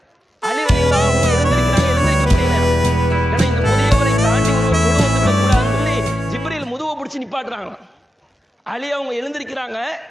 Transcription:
0.43 A4
0.67 E1 E2 B2 E3 G3 B3 E4 B4, kick, closed hi-hat
0.92 E1 E5
0.98 G3
1.22 E1 E3 G3 B3 E4, closed hi-hat
1.45 D5
1.50 B1 E3 G3 B3 E4
1.75 E1 E3 G3 B3 E4, snare, closed hi-hat
1.98 C#5
2.03 D2 E3 G3 B3 E4
2.26 B4, closed hi-hat
2.31 E1 E2 B2 E3 G3 B3 E4, kick
2.58 G3
2.84 E1 E3 G3 B3 E4, closed hi-hat
3.10 E3 G3 B3 E4
3.37 E1 E3 G3 B3 E4, snare, closed hi-hat
3.65 G#1 E3 G3 B3 E4 A4
3.91 A1 A2 E3 A3 C#4 E4 A4 C#5, kick, closed hi-hat
4.17 A1 A3 E5
4.43 A1 E3 A3 C#4 E4, closed hi-hat
4.71 E2 E4 E5
4.98 A1 E3 A3 C#4 E4, snare, closed hi-hat
5.25 G2 A3 E4 D5
5.29 A3 C#4
5.52 A1 A2 E3 A3 C#4 E4, kick, closed hi-hat
5.56 C#5
5.79 A3
6.06 A1 A3 C#4 E4, closed hi-hat
6.33 E4
6.60 A1 E3 A3 C#4 E4, snare
6.79 mid tom
6.87 A1 A3 C#4 E4
6.97 floor tom

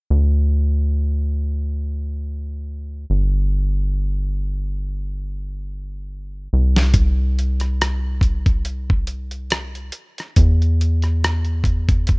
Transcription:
0.10 D2
3.10 G1
6.53 C2
6.76 snare
6.94 kick, closed hi-hat
7.39 closed hi-hat
7.60 cross-stick, closed hi-hat
7.81 cross-stick, closed hi-hat
8.21 kick, closed hi-hat
8.46 kick, closed hi-hat
8.65 closed hi-hat
8.90 kick
9.07 closed hi-hat
9.31 closed hi-hat
9.50 cross-stick, closed hi-hat
9.75 closed hi-hat
9.92 closed hi-hat
10.18 cross-stick, closed hi-hat
10.36 E2, kick, closed hi-hat
10.62 closed hi-hat
10.81 closed hi-hat
11.02 cross-stick, closed hi-hat
11.24 cross-stick, closed hi-hat
11.45 closed hi-hat
11.64 kick, closed hi-hat
11.89 kick, closed hi-hat
12.07 kick, closed hi-hat

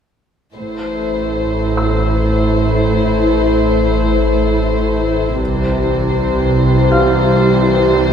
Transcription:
0.54 A1 A2 A3 E4 C5
1.77 E6
5.39 C2 C3 E3 G3 C5
6.92 F5 F6

